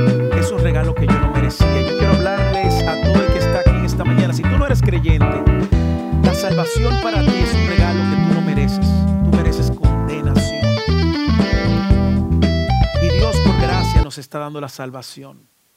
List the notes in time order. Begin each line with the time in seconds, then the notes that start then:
Already playing: B2 A3 D4 D#4 F#4 B4
0.06 snare, closed hi-hat
0.20 muted clean electric guitar stroke
0.31 F#2 F#3 D4 D#4 A4, closed hi-hat
0.45 muted clean electric guitar stroke
0.57 B1, muted clean electric guitar stroke, closed hi-hat
0.71 muted clean electric guitar stroke
0.83 muted clean electric guitar stroke, closed hi-hat
0.97 A1, muted clean electric guitar stroke
1.08 F#3 A3 D4 D#4 A4, snare, closed hi-hat
1.23 kick
1.34 B1 F#3 D4 D#4 A4, closed hi-hat
1.48 muted clean electric guitar stroke
1.60 E2 G3 B3 E4 G4 D5, kick, closed hi-hat
1.75 snare
1.86 B4, muted clean electric guitar stroke, closed hi-hat
1.99 D#2 B3 E4 G4 D5
2.12 snare, closed hi-hat
2.25 muted clean electric guitar stroke
2.37 B1 G3 B3 E4 G4, closed hi-hat
2.51 G5, muted clean electric guitar stroke
2.63 A1 A3 C4 E4 A4, muted clean electric guitar stroke, closed hi-hat
2.77 E5, muted clean electric guitar stroke
2.89 muted clean electric guitar stroke, closed hi-hat
3.03 E2 D5, muted clean electric guitar stroke
3.14 A3 C4 E4 A4 C5, snare, closed hi-hat
3.28 muted fingered electric bass stroke, kick
3.40 A1 C4 E4 A4, closed hi-hat
3.54 muted clean electric guitar stroke
3.66 B1 F#3 A3 D4 D#4 F#4 A4, kick, closed hi-hat
3.92 muted clean electric guitar stroke, closed hi-hat
4.05 B2 D4 D#4 A4
4.17 snare, closed hi-hat
4.31 muted clean electric guitar stroke
4.43 F#2 F#3 D4 D#4 A4, closed hi-hat
4.57 muted clean electric guitar stroke, kick
4.69 B1, muted clean electric guitar stroke, high tom
4.83 muted clean electric guitar stroke, high tom
4.95 muted clean electric guitar stroke
5.09 A1, muted clean electric guitar stroke, kick
5.20 F#3 A3 D4 D#4 F#4 A4, mid tom
5.35 muted fingered electric bass stroke
5.46 B1 F#3 D4 D#4 A4, kick
5.60 muted clean electric guitar stroke, snare
5.72 E2 G3 B3 E4 G4, kick, crash
5.98 snare, closed hi-hat
6.12 D#2, closed hi-hat
6.23 D5, snare, closed hi-hat
6.37 closed hi-hat
6.49 E3 B4, closed hi-hat
6.63 A#4, closed hi-hat
6.75 B1 A4, closed hi-hat
6.89 G4, closed hi-hat
7.01 E4, closed hi-hat
7.15 B1 D4
7.26 G3 B3 E4 G4, snare, closed hi-hat
7.40 A#3, muted fingered electric bass stroke, kick
7.53 E2 A3, closed hi-hat
7.68 G3
7.78 G2 G3 B3 E4 F#4, kick, closed hi-hat
8.05 closed hi-hat
8.18 E3
8.30 snare, closed hi-hat
8.56 B1, closed hi-hat
8.69 snare, closed hi-hat
8.82 E2, closed hi-hat
8.95 closed hi-hat
9.07 closed hi-hat
9.21 D#2
9.32 G3 B3 E4 G4, snare, closed hi-hat
9.46 kick, snare, closed hi-hat
9.59 B1, closed hi-hat
9.72 closed hi-hat
9.83 A1 A3 C4 E4 A4, kick, closed hi-hat
10.10 snare, closed hi-hat
10.24 F#1, closed hi-hat
10.35 E5, snare, closed hi-hat
10.49 closed hi-hat
10.61 A2 D5, closed hi-hat
10.75 A4, closed hi-hat
10.87 E2 G4, closed hi-hat
11.01 E4, closed hi-hat
11.13 D4, closed hi-hat
11.27 E2 A3
11.39 G3 A3 C4 E4 B4, snare, closed hi-hat
11.53 muted fingered electric bass stroke, kick, snare
11.64 A1 G3, closed hi-hat
11.90 E1 G3 B3 E4 G4, kick, closed hi-hat
12.05 snare
12.16 closed hi-hat
12.30 E2, snare
12.42 E5, snare, closed hi-hat
12.67 B1 G5, closed hi-hat
12.81 E5, kick, snare, closed hi-hat
12.93 E1 D5, closed hi-hat
13.07 B4, closed hi-hat
13.19 D5, kick, closed hi-hat
13.33 D#2 B4
13.45 B1 G3 B3 E4 G4 A4, snare, closed hi-hat
13.58 G4, kick, closed hi-hat
13.71 A1 A4, open hi-hat
13.84 closed hi-hat
13.96 A1 A3 C4 E4 A4, kick, closed hi-hat